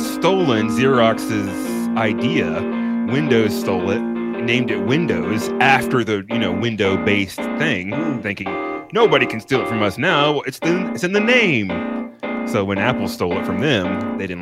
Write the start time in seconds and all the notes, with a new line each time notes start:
0.03 D#3 C4
0.39 D#3 C4
0.57 D#3 A#3
0.93 D#3 A#3
1.10 D#3 C4
1.47 D#3 C4
1.64 A#2 F3
2.00 A#2 F3
2.18 A#2 G3
2.54 A#2 G3
2.72 A#2 F3
3.08 A#2 F3
3.26 A#2 G3
3.62 A#2 G3
3.79 A#2 F3
4.15 A#2 F3
4.33 A#2 G3
4.69 A#2 G3
4.87 A#2 F3
5.23 A#2 F3
5.41 A#2 G3
5.78 A#2 G3
6.31 A#2 G#3 C4 D4
6.85 A#2 G#3 C4 D4
7.38 A#2 G#3 C4 D4
7.92 A#2 G#3 C4 D4
8.46 D#3 C#4 F4 G4
9.00 D#3 C#4 F4 G4
9.54 D#3 C#4 F4 G4
10.09 D#3 C#4 F4 G4
10.62 A#2 G#3 C4 D4
11.16 A#2 G#3 C4 D4
11.70 A#2 G#3 C4 D4
12.23 A#2 G#3 C4 D4
12.76 A#2 G#3 C4 D4
13.31 A#2 G#3 C4 D4
13.85 A#2 G#3 C4 D4